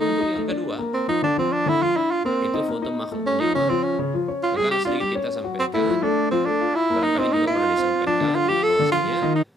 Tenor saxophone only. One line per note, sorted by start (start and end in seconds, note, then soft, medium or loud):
0.00 0.50 D#4 medium
0.94 1.07 C4 medium
1.09 1.22 D#4 medium
1.24 1.37 D4 medium
1.39 1.54 C4 medium
1.53 1.70 D4 medium
1.68 1.84 E4 loud
1.83 1.98 F4 medium
1.97 2.13 E4 medium
2.11 2.25 F4 medium
2.26 2.79 C4 medium
3.27 3.42 C#4 medium
3.40 3.54 D#4 medium
3.55 3.71 C#4 medium
3.69 3.85 C4 medium
3.84 3.99 C#4 medium
4.43 4.58 F4 medium
4.57 4.71 G#4 loud
4.71 4.85 G4 medium
4.85 5.00 F4 medium
5.00 5.14 G4 medium
5.60 5.66 C4 medium
5.74 6.04 E4 medium
6.03 6.31 D4 medium
6.31 6.47 C4 medium
6.46 6.77 D4 medium
6.75 7.05 E4 medium
7.03 7.20 D#4 medium
7.18 7.34 C4 medium
7.33 7.47 D#4 medium
7.47 8.02 F4 medium
8.07 8.36 D4 medium
8.35 8.50 F4 medium
8.48 8.65 G4 loud
8.63 8.91 A4 loud
8.92 9.33 F4 medium
9.36 9.44 D#4 medium